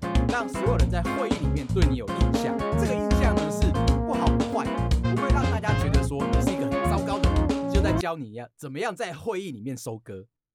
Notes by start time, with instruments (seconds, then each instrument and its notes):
0.02 reed electric piano A#2 F3, clean electric guitar G#3 C#4 F4 C5, muted picked electric bass stroke, closed hi-hat
0.14 picked electric bass A#2, reed electric piano C4 C#4 G#4, kick, closed hi-hat
0.29 snare
0.40 reed electric piano C4 C#4 G#4
0.54 clean electric guitar G#3 C#4 F4 C5, muted picked electric bass stroke, closed hi-hat
0.66 picked electric bass A#1, reed electric piano A#2 F3, closed hi-hat
0.79 picked electric bass A#1, reed electric piano A#2 F3, kick, closed hi-hat
0.92 closed hi-hat
1.05 clean electric guitar G#3 C#4 F4 C5, reed electric piano C4 C#4 G#4, closed hi-hat
1.18 closed hi-hat
1.31 reed electric piano A#2 F3, muted picked electric bass stroke, snare
1.44 picked electric bass C#2, reed electric piano C4 C#4 G#4, closed hi-hat
1.57 snare, closed hi-hat
1.69 picked electric bass A1, closed hi-hat
1.82 picked electric bass A#1, reed electric piano C4 C#4 G#4, kick, closed hi-hat
2.08 reed electric piano A#2 F3, clean electric guitar G#3 C#4 F4 C5, muted picked electric bass stroke, closed hi-hat
2.20 picked electric bass A#2, reed electric piano C4 C#4 G#4, kick, closed hi-hat
2.34 trombone A#3, snare
2.46 reed electric piano C4 C#4 G#4
2.58 clean electric guitar G#3 C#4 F4 C#5, trombone G#3, muted picked electric bass stroke, closed hi-hat
2.72 picked electric bass D#2, reed electric piano A#2 F3, trombone A#3, closed hi-hat
2.85 reed electric piano A#2 F3, trombone G#3, closed hi-hat
2.98 muted picked electric bass stroke
3.10 picked electric bass F2, clean electric guitar G#3 C#4 F4 C5, reed electric piano C4 C#4 G#4, kick, closed hi-hat
3.24 kick, closed hi-hat
3.36 reed electric piano C#4 G#4, snare
3.49 reed electric piano A#2 F3, closed hi-hat
3.62 picked electric bass F2, reed electric piano C#4 G#4, kick, closed hi-hat
3.74 picked electric bass A1, clean electric guitar G#3 C#4 F4 C5, trombone A#3, closed hi-hat
3.87 picked electric bass A#1, reed electric piano C4 C#4 G#4, kick, closed hi-hat
4.13 reed electric piano A#2 F3, clean electric guitar G#3 C#4 F4 C5, muted picked electric bass stroke, closed hi-hat
4.26 picked electric bass A#2, reed electric piano C4 C#4 G#4, kick, closed hi-hat
4.40 snare
4.52 reed electric piano C4 C#4 G#4, closed hi-hat
4.65 clean electric guitar G#3 C#4 F4 C5, muted picked electric bass stroke, closed hi-hat
4.78 picked electric bass A#1, reed electric piano A#2 F3, closed hi-hat
4.91 reed electric piano A#2 F3, kick, closed hi-hat
5.04 picked electric bass A#2, horn section F4 G#4 C5
5.16 clean electric guitar G#3 C#4 F4 C5, reed electric piano C4 C#4 G#4, closed hi-hat
5.30 picked electric bass A#2, kick, closed hi-hat
5.41 picked electric bass F2, reed electric piano C#4 G#4, horn section F4 G#4 C5, snare
5.56 reed electric piano A#2 F3
5.68 picked electric bass G#1, reed electric piano C#4 G#4, horn section F4 G#4 C5, mid tom
5.81 picked electric bass A1, floor tom
5.94 picked electric bass A#1, reed electric piano C4 C#4 G#4, horn section F4 G#4 C5, kick, closed hi-hat
6.07 closed hi-hat
6.20 reed electric piano A#2 F3, clean electric guitar G#3 C#4 F4 C5, trombone A#3, muted picked electric bass stroke, closed hi-hat
6.33 picked electric bass A#2, reed electric piano C4 C#4 G#4, horn section F4 G#4 C5, kick, closed hi-hat
6.45 trombone C#4, snare
6.58 reed electric piano C4 C#4 G#4, closed hi-hat
6.72 clean electric guitar G#3 C#4 F4 C#5, horn section F4 G#4 C#5, muted picked electric bass stroke, closed hi-hat
6.81 reed electric piano A#2 F3, trombone F4, closed hi-hat
6.85 picked electric bass D#2
6.97 reed electric piano A#2 F3, trombone C#4, closed hi-hat
7.11 muted picked electric bass stroke, snare
7.23 picked electric bass F2, clean electric guitar G#3 C#4 F4 C5, reed electric piano C4 C#4 G#4, kick, closed hi-hat
7.31 trombone D#4
7.36 reed electric piano C#4 G#4, kick, closed hi-hat
7.49 trombone C#4, reed electric piano C#4 G#4, snare
7.63 reed electric piano A#2 F3
7.75 picked electric bass F2, reed electric piano C#4 G#4, kick, snare, closed hi-hat
7.83 trombone D#4, clean electric guitar C5
7.88 picked electric bass A1, clean electric guitar G#3 C#4 F4, closed hi-hat